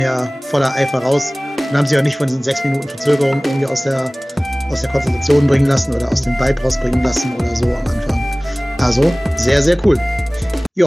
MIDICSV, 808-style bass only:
0, 0, Header, 1, 2, 480
1, 0, Start_track
1, 0, Tempo, 465116
1, 672, Time_signature, 4, 2, 24, 8
1, 11005, End_track
2, 0, Start_track
2, 0, Title_t, "808-style bass"
2, 0, Program_c, 0, 38
2, 4512, Note_on_c, 0, 36, 113
2, 5203, Note_off_c, 0, 36, 0
2, 5233, Note_on_c, 0, 40, 106
2, 5694, Note_off_c, 0, 40, 0
2, 5713, Note_on_c, 0, 48, 108
2, 5943, Note_off_c, 0, 48, 0
2, 5952, Note_on_c, 0, 36, 106
2, 6298, Note_off_c, 0, 36, 0
2, 6314, Note_on_c, 0, 48, 101
2, 6428, Note_off_c, 0, 48, 0
2, 6433, Note_on_c, 0, 26, 112
2, 6663, Note_off_c, 0, 26, 0
2, 6672, Note_on_c, 0, 26, 105
2, 6903, Note_off_c, 0, 26, 0
2, 6912, Note_on_c, 0, 26, 112
2, 7143, Note_off_c, 0, 26, 0
2, 7154, Note_on_c, 0, 33, 105
2, 7383, Note_off_c, 0, 33, 0
2, 7633, Note_on_c, 0, 38, 108
2, 7863, Note_off_c, 0, 38, 0
2, 7872, Note_on_c, 0, 26, 106
2, 8103, Note_off_c, 0, 26, 0
2, 8112, Note_on_c, 0, 26, 107
2, 8342, Note_off_c, 0, 26, 0
2, 8352, Note_on_c, 0, 31, 114
2, 9043, Note_off_c, 0, 31, 0
2, 9073, Note_on_c, 0, 31, 105
2, 9533, Note_off_c, 0, 31, 0
2, 9552, Note_on_c, 0, 38, 105
2, 9783, Note_off_c, 0, 38, 0
2, 9792, Note_on_c, 0, 31, 105
2, 10137, Note_off_c, 0, 31, 0
2, 10153, Note_on_c, 0, 31, 105
2, 10268, Note_off_c, 0, 31, 0
2, 10272, Note_on_c, 0, 33, 110
2, 10503, Note_off_c, 0, 33, 0
2, 10512, Note_on_c, 0, 33, 105
2, 10743, Note_off_c, 0, 33, 0
2, 10752, Note_on_c, 0, 33, 114
2, 10983, Note_off_c, 0, 33, 0
2, 11005, End_track
0, 0, End_of_file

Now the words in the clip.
ja voller Eifer raus und haben sich auch nicht von diesen sechs Minuten Verzögerung irgendwie aus der aus der Konzentration bringen lassen oder aus dem Vibe rausbringen lassen oder so am Anfang. Also sehr, sehr cool. Ja,